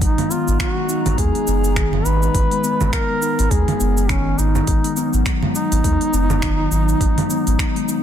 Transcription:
0.01 0.14 G#1 loud
0.01 4.64 G#3 medium
0.01 4.64 B3 medium
0.01 8.03 D#4 medium
0.01 0.33 D#4 loud
0.01 4.64 A#5 medium
0.01 kick loud
0.01 open hi-hat medium
0.01 cabasa soft
0.18 0.26 G#3 medium
0.18 open hi-hat soft
0.18 low conga medium
0.31 0.75 B3 loud
0.31 0.59 F4 loud
0.31 cabasa medium
0.48 0.57 G#1 medium
0.48 cabasa soft
0.60 1.14 F#4 loud
0.60 finger snap loud
0.60 kick loud
0.60 open hi-hat medium
0.60 cabasa soft
0.77 0.88 G#3 medium
0.89 1.05 D#4 medium
0.89 cabasa medium
1.06 1.15 G#1 medium
1.06 1.18 B3 medium
1.06 open hi-hat soft
1.06 low conga medium
1.06 cabasa soft
1.18 1.31 D#2 medium
1.18 1.46 G#3 medium
1.18 2.07 G#4 loud
1.18 kick loud
1.18 open hi-hat medium
1.18 cabasa soft
1.35 open hi-hat soft
1.47 2.01 F#1 loud
1.47 1.75 B3 loud
1.47 cabasa medium
1.64 cabasa soft
1.76 2.04 D#3 loud
1.76 finger snap medium
1.76 kick loud
1.76 open hi-hat medium
1.76 cabasa soft
1.93 low conga medium
2.05 2.29 G#1 medium
2.05 2.21 D#4 medium
2.05 2.92 B4 loud
2.05 cabasa medium
2.22 2.34 B3 medium
2.22 cabasa soft
2.35 2.47 G#1 loud
2.35 kick medium
2.35 open hi-hat medium
2.35 cabasa soft
2.51 2.58 G#3 medium
2.51 open hi-hat soft
2.64 3.08 B3 loud
2.64 cabasa medium
2.81 2.90 G#1 medium
2.81 low conga medium
2.81 cabasa soft
2.93 3.53 A#4 loud
2.93 finger snap medium
2.93 kick loud
2.93 open hi-hat medium
2.93 cabasa soft
3.10 3.21 G#3 medium
3.22 3.38 D#4 medium
3.22 cabasa medium
3.39 3.48 G#1 medium
3.39 3.50 B3 medium
3.39 open hi-hat soft
3.39 cabasa soft
3.51 3.64 D#2 medium
3.51 3.79 G#3 medium
3.51 4.11 G#4 loud
3.51 kick loud
3.51 open hi-hat medium
3.51 cabasa soft
3.68 open hi-hat soft
3.68 low conga medium
3.80 4.34 F#1 loud
3.80 4.08 B3 loud
3.80 cabasa medium
3.97 cabasa soft
4.09 4.37 D#3 loud
4.09 4.40 C#4 loud
4.09 finger snap medium
4.09 kick loud
4.09 open hi-hat medium
4.09 cabasa soft
4.38 4.61 G#1 medium
4.38 4.54 D#4 medium
4.38 5.28 D#4 loud
4.38 cabasa medium
4.55 4.67 B3 medium
4.55 low conga medium
4.55 cabasa soft
4.67 4.80 G#1 loud
4.67 8.03 F#3 medium
4.67 8.03 B3 medium
4.67 kick medium
4.67 open hi-hat medium
4.67 cabasa soft
4.84 4.92 G#3 medium
4.84 open hi-hat soft
4.97 5.41 B3 loud
4.97 cabasa medium
5.13 5.23 G#1 medium
5.13 cabasa soft
5.26 finger snap loud
5.26 kick loud
5.26 open hi-hat medium
5.26 cabasa soft
5.43 5.54 G#3 medium
5.43 low conga medium
5.55 8.03 D#4 loud
5.55 5.71 D#4 medium
5.55 cabasa medium
5.72 5.81 G#1 medium
5.72 5.84 B3 medium
5.72 open hi-hat soft
5.72 cabasa soft
5.84 5.97 D#2 medium
5.84 6.12 G#3 medium
5.84 kick medium
5.84 open hi-hat medium
5.84 cabasa soft
6.01 open hi-hat soft
6.13 6.66 F#1 loud
6.13 6.41 B3 loud
6.13 cabasa medium
6.30 low conga medium
6.30 cabasa soft
6.42 6.70 D#3 loud
6.42 finger snap loud
6.42 kick loud
6.42 open hi-hat medium
6.42 cabasa soft
6.71 6.94 G#1 medium
6.71 6.88 D#4 medium
6.71 cabasa medium
6.89 7.00 B3 medium
6.89 cabasa soft
7.01 7.13 G#1 loud
7.01 kick loud
7.01 open hi-hat medium
7.01 cabasa soft
7.18 7.25 G#3 medium
7.18 open hi-hat soft
7.18 low conga medium
7.30 7.74 B3 loud
7.30 cabasa medium
7.47 7.56 G#1 medium
7.47 open hi-hat soft
7.47 cabasa soft
7.59 finger snap loud
7.59 kick loud
7.59 open hi-hat medium
7.59 cabasa soft
7.76 7.87 G#3 medium
7.76 open hi-hat soft
7.88 8.03 D#4 medium
7.88 cabasa medium

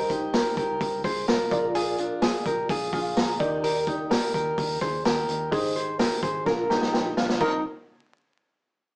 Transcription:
0.00 0.42 C2 loud
0.00 1.48 D#4 medium
0.00 1.48 G4 medium
0.00 0.10 A#4 loud
0.00 1.48 A#4 medium
0.00 1.48 C5 medium
0.10 0.34 D#4 medium
0.10 0.34 G4 medium
0.10 kick medium
0.10 hi-hat pedal medium
0.10 open hi-hat medium
0.33 0.57 G4 medium
0.33 0.56 A#4 medium
0.33 snare loud
0.33 hi-hat pedal medium
0.33 open hi-hat loud
0.57 0.76 C2 loud
0.57 1.02 G4 medium
0.57 1.02 A#4 medium
0.57 kick medium
0.57 hi-hat pedal medium
0.57 open hi-hat medium
0.81 1.00 C2 loud
0.81 kick loud
0.81 hi-hat pedal medium
0.81 open hi-hat medium
1.04 1.24 C2 loud
1.04 1.28 G#4 medium
1.04 1.28 C5 medium
1.04 kick medium
1.04 snare soft
1.04 hi-hat pedal medium
1.04 open hi-hat medium
1.28 1.47 C2 medium
1.28 1.73 F4 medium
1.28 1.72 A#4 medium
1.28 snare loud
1.28 hi-hat pedal medium
1.28 open hi-hat medium
1.51 2.19 A#1 loud
1.51 3.36 F4 medium
1.51 3.36 G#4 medium
1.51 3.36 A#4 medium
1.51 3.36 D5 medium
1.51 kick loud
1.51 hi-hat pedal medium
1.51 open hi-hat medium
1.75 1.98 F4 medium
1.75 1.99 G#4 loud
1.75 hi-hat pedal medium
1.75 open hi-hat loud
1.98 2.23 D4 medium
1.98 2.22 F4 medium
1.98 hi-hat pedal medium
1.98 open hi-hat medium
2.22 2.46 F4 medium
2.22 2.46 G#4 medium
2.22 snare loud
2.22 hi-hat pedal medium
2.22 open hi-hat loud
2.45 2.65 A#1 medium
2.45 2.70 G4 medium
2.45 2.70 A#4 medium
2.45 kick loud
2.45 hi-hat pedal medium
2.45 open hi-hat medium
2.69 2.89 A#1 loud
2.69 2.93 F4 medium
2.69 2.92 G#4 medium
2.69 kick loud
2.69 hi-hat pedal medium
2.69 open hi-hat loud
2.93 3.12 A#1 loud
2.93 3.38 F4 medium
2.93 3.37 G#4 medium
2.93 3.15 F5 medium
2.93 kick medium
2.93 hi-hat pedal medium
2.93 open hi-hat medium
3.17 3.36 A#1 loud
3.17 3.60 A#5 medium
3.17 snare loud
3.17 hi-hat pedal medium
3.17 open hi-hat medium
3.39 4.08 D#2 loud
3.39 5.24 D#4 medium
3.39 3.64 D#4 medium
3.39 5.25 G4 medium
3.39 3.63 G4 medium
3.39 5.25 A#4 medium
3.39 5.25 D5 medium
3.39 kick loud
3.39 hi-hat pedal medium
3.39 open hi-hat medium
3.64 3.86 G4 medium
3.64 3.87 A#4 loud
3.64 hi-hat pedal medium
3.64 open hi-hat loud
3.87 4.11 D#4 medium
3.87 4.10 G4 medium
3.87 kick medium
3.87 hi-hat pedal medium
3.87 open hi-hat medium
4.11 4.34 G4 medium
4.11 4.33 A#4 medium
4.11 snare loud
4.11 hi-hat pedal medium
4.11 open hi-hat loud
4.34 4.54 D#2 loud
4.34 4.79 G4 medium
4.34 4.79 A#4 medium
4.34 kick medium
4.34 hi-hat pedal medium
4.34 open hi-hat medium
4.58 4.77 D#2 loud
4.58 kick loud
4.58 hi-hat pedal medium
4.58 open hi-hat loud
4.81 5.01 D#2 loud
4.81 5.05 G#4 medium
4.81 5.05 C5 medium
4.81 kick medium
4.81 snare soft
4.81 hi-hat pedal medium
4.81 open hi-hat medium
5.05 5.25 D#2 loud
5.05 5.50 G4 medium
5.05 5.50 A#4 medium
5.05 snare loud
5.05 hi-hat pedal medium
5.05 open hi-hat medium
5.29 5.48 D#2 loud
5.29 hi-hat pedal medium
5.29 open hi-hat medium
5.51 6.08 G#1 loud
5.51 6.44 D#4 medium
5.51 5.76 D#4 medium
5.51 6.44 G4 medium
5.51 6.44 G#4 medium
5.51 5.76 G#4 loud
5.51 6.45 C5 loud
5.51 kick loud
5.51 hi-hat pedal medium
5.51 open hi-hat loud
5.76 6.00 G#4 medium
5.76 5.99 C5 medium
5.76 hi-hat pedal medium
5.76 open hi-hat medium
5.99 6.23 G4 medium
5.99 6.23 A#4 medium
5.99 snare loud
5.99 hi-hat pedal medium
5.99 open hi-hat loud
6.23 6.42 G#1 loud
6.23 6.47 G#4 medium
6.23 6.46 C5 medium
6.23 kick medium
6.23 hi-hat pedal medium
6.23 open hi-hat medium
6.46 6.66 A#1 loud
6.46 7.38 D4 medium
6.46 7.39 F4 medium
6.46 6.70 F4 medium
6.46 7.39 G#4 medium
6.46 6.70 A#4 medium
6.46 7.39 A#4 loud
6.46 kick loud
6.46 snare medium
6.70 6.90 A#1 loud
6.70 7.15 D#4 medium
6.70 7.14 G4 medium
6.70 6.92 A#5 medium
6.70 snare medium
6.82 snare medium
6.94 7.13 A#1 loud
6.94 7.15 G5 medium
6.94 snare medium
7.17 7.37 A#1 loud
7.17 7.40 D4 medium
7.17 7.41 F4 medium
7.17 7.39 F5 medium
7.17 snare loud
7.29 snare loud
7.40 7.63 C2 loud
7.40 7.63 C4 medium
7.40 7.63 D#4 medium
7.40 7.63 A#4 loud
7.40 kick loud
7.40 crash medium

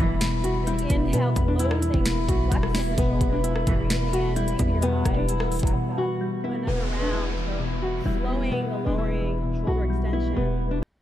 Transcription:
0.00 0.86 E1 loud
0.00 0.17 G2 medium
0.00 0.17 B2 loud
0.00 0.21 B2 medium
0.00 0.17 E3 loud
0.00 1.13 E3 medium
0.00 2.94 G3 medium
0.00 0.40 E4 medium
0.00 4.78 E5 medium
0.00 2.94 B5 medium
0.21 0.43 B2 loud
0.21 snare loud
0.21 closed hi-hat medium
0.44 1.12 B2 medium
0.44 0.62 F#4 medium
0.44 closed hi-hat medium
0.67 1.82 G3 medium
0.67 1.10 E4 medium
0.67 closed hi-hat medium
0.79 closed hi-hat medium
0.90 1.15 E1 loud
0.90 2.05 B3 medium
0.90 kick loud
0.90 closed hi-hat medium
1.13 1.35 B2 loud
1.13 1.46 B3 loud
1.13 closed hi-hat medium
1.36 1.92 E2 loud
1.36 2.04 B2 medium
1.36 kick loud
1.36 closed hi-hat medium
1.48 1.57 D4 medium
1.59 2.25 E4 medium
1.59 closed hi-hat medium
1.71 cross-stick loud
1.82 2.98 E3 medium
1.82 closed hi-hat medium
1.94 2.27 E1 loud
1.94 kick medium
2.05 2.28 B2 medium
2.05 snare loud
2.05 closed hi-hat medium
2.29 2.51 B1 loud
2.29 2.97 B2 medium
2.29 2.72 F#4 medium
2.29 kick loud
2.29 closed hi-hat medium
2.52 2.96 E1 loud
2.52 2.98 G3 loud
2.52 kick loud
2.52 closed hi-hat medium
2.63 cross-stick medium
2.74 2.98 B3 medium
2.74 2.93 E4 medium
2.74 snare loud
2.74 open hi-hat medium
2.98 3.20 E1 loud
2.98 3.20 B2 loud
2.98 6.63 G3 medium
2.98 3.30 B3 loud
2.98 6.63 B5 medium
2.98 kick loud
2.98 closed hi-hat medium
3.21 3.65 E1 loud
3.21 3.89 B2 medium
3.21 kick loud
3.21 closed hi-hat medium
3.32 3.42 D4 medium
3.44 4.09 E4 medium
3.44 closed hi-hat medium
3.56 cross-stick medium
3.67 4.56 E1 loud
3.67 3.87 G2 loud
3.67 3.87 B2 loud
3.67 3.87 E3 loud
3.67 4.83 E3 medium
3.67 kick loud
3.67 closed hi-hat medium
3.90 4.12 B2 medium
3.90 snare loud
3.90 closed hi-hat medium
4.13 4.81 B2 medium
4.13 4.32 F#4 medium
4.13 closed hi-hat medium
4.36 5.52 G3 loud
4.36 4.80 E4 medium
4.36 closed hi-hat medium
4.48 closed hi-hat medium
4.59 5.04 E2 loud
4.59 5.75 B3 medium
4.59 kick loud
4.59 closed hi-hat medium
4.82 5.04 B2 medium
4.82 5.15 B3 loud
4.82 6.65 F#5 medium
4.82 closed hi-hat medium
5.05 5.61 E1 loud
5.05 5.74 B2 medium
5.05 kick loud
5.05 cross-stick medium
5.05 closed hi-hat medium
5.17 5.26 D4 medium
5.29 5.94 E4 medium
5.29 closed hi-hat medium
5.40 cross-stick loud
5.51 6.67 E3 medium
5.51 closed hi-hat soft
5.51 open hi-hat medium
5.59 5.74 E1 loud
5.59 kick medium
5.59 closed hi-hat medium
5.67 closed hi-hat medium
5.75 5.96 B2 loud
5.97 6.66 B2 medium
5.97 6.41 F#4 medium
6.21 6.67 G3 medium
6.44 6.67 B3 medium
6.44 6.63 E4 medium
6.67 8.02 E1 loud
6.67 6.89 B2 medium
6.67 10.33 G3 medium
6.67 7.00 B3 loud
6.67 10.83 E5 medium
6.67 10.83 B5 medium
6.67 downlifter medium
6.90 7.58 B2 medium
7.02 7.11 D4 medium
7.13 7.78 E4 medium
7.37 8.52 E3 medium
7.59 7.81 B2 medium
7.82 8.50 B2 medium
7.82 8.01 F#4 medium
8.05 8.50 E1 loud
8.05 9.21 G3 medium
8.05 8.49 E4 medium
8.28 9.44 B3 medium
8.51 8.73 B2 medium
8.51 8.84 B3 loud
8.75 9.43 B2 medium
8.86 9.64 E1 loud
8.86 8.96 D4 medium
8.98 9.63 E4 medium
9.20 10.36 E3 medium
9.44 9.66 B2 medium
9.67 10.34 B1 loud
9.67 10.35 B2 medium
9.67 10.10 F#4 medium
9.90 10.36 G3 medium
10.13 10.36 B3 medium
10.13 10.32 E4 medium
10.36 10.83 E1 loud
10.36 10.58 B2 loud
10.36 10.69 B3 medium
10.36 10.83 G4 medium
10.59 10.83 B2 medium
10.71 10.80 D4 medium

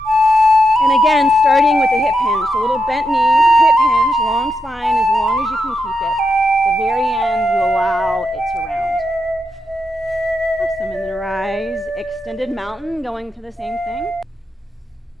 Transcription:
0.06 0.77 A5 loud
0.76 1.10 B5 loud
1.09 1.72 A5 loud
1.71 2.04 G5 loud
2.03 2.15 A5 loud
2.14 2.28 B5 medium
2.26 2.36 C6 medium
2.35 2.43 D6 medium
2.42 2.49 E6 medium
2.47 2.54 D6 medium
2.53 2.65 C6 medium
2.63 2.77 B5 medium
2.75 3.06 A5 medium
3.07 3.79 A#5 loud
3.77 4.14 C6 loud
4.12 4.51 A#5 loud
4.82 5.16 A5 loud
5.14 5.30 A#5 medium
5.28 5.39 C6 medium
5.38 5.47 D6 medium
5.45 5.55 E6 medium
5.54 5.61 F6 medium
5.59 5.70 E6 medium
5.69 5.80 D6 medium
5.78 5.87 C6 medium
5.86 6.21 A#5 medium
6.19 6.91 G5 loud
6.90 7.24 A5 loud
7.22 8.01 F5 loud
8.00 8.37 E5 medium
8.37 8.67 G5 medium
8.68 9.01 F5 medium
8.99 9.41 E5 medium
9.65 10.96 E5 medium
10.94 12.91 D5 medium
13.58 14.23 F5 medium

